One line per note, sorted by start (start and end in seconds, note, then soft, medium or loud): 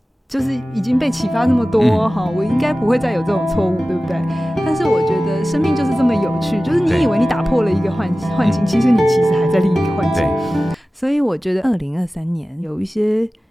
0.39 0.92 C3 soft
0.39 1.72 C4 soft
0.92 1.98 E3 soft
1.20 2.25 E4 soft
1.45 2.46 G2 soft
1.72 2.50 C4 soft
1.99 3.01 E3 soft
2.26 3.27 E4 soft
2.49 3.01 C3 medium
2.49 3.77 C4 soft
3.01 4.02 E3 soft
3.28 4.28 E4 soft
3.53 4.53 G2 soft
3.79 4.54 C4 soft
4.03 4.53 E3 soft
4.30 4.57 E4 soft
4.55 5.08 C3 medium
4.55 4.83 G4 medium
4.85 5.63 A4 medium
5.08 6.13 E3 soft
5.08 6.14 C4 soft
5.35 7.44 G3 soft
5.61 6.62 G2 soft
5.61 5.89 G4 medium
5.91 6.92 E4 medium
6.14 7.19 E3 medium
6.14 6.41 C4 soft
6.42 7.18 D4 medium
6.66 7.18 C3 medium
6.93 8.22 E4 medium
7.19 8.21 E3 medium
7.19 7.97 C4 soft
7.44 8.46 G3 soft
7.70 8.69 G2 medium
7.97 9.22 C4 soft
8.22 8.70 E3 medium
8.22 8.73 E4 soft
8.47 9.49 G3 soft
8.72 9.23 C3 medium
8.72 8.98 G4 medium
8.98 9.74 A4 medium
9.22 10.25 E3 medium
9.22 10.54 C4 soft
9.49 10.74 G3 soft
9.75 10.74 G2 medium
9.75 10.00 G4 loud
10.03 10.74 E4 medium
10.25 10.50 D3 medium
10.51 10.74 E3 medium
10.51 10.74 D4 medium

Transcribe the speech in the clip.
就是已经被启发这么多哈、嗯，我应该不会再有这种错误，对不对？但是我觉得生命就是这么有趣，就是你以为你打破了一个幻幻境，其实你其实还在另一个幻境。所以我觉得二零二三年有一些。